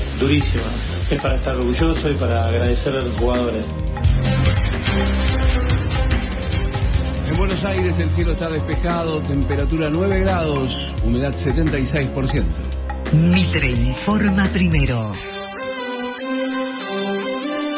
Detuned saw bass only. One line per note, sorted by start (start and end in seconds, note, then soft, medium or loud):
0.00 0.25 C#2 medium
0.24 0.59 F2 medium
0.58 0.74 G#1 medium
0.75 0.86 G#1 medium
0.85 1.00 F2 medium
1.27 2.13 C2 loud
2.13 2.65 F2 loud
3.00 4.03 D#2 medium
4.39 4.73 D#2 medium
4.74 4.83 D#2 medium
4.84 5.80 C2 medium
5.78 6.14 D#2 medium
6.13 6.29 G1 medium
6.30 6.41 G1 medium
6.40 6.55 D#2 medium
6.82 7.68 C#2 loud
7.68 8.20 F2 loud
8.56 9.59 F2 medium
9.94 10.28 F2 medium
10.29 10.37 F2 medium
10.38 11.34 C#2 medium
11.33 11.69 F2 medium
11.67 11.84 G#1 loud
11.85 12.02 C#2 medium
12.02 12.21 C#2 medium
12.20 12.36 G#1 medium
12.37 13.23 C2 loud
13.24 13.75 F2 loud
14.10 14.91 D#2 medium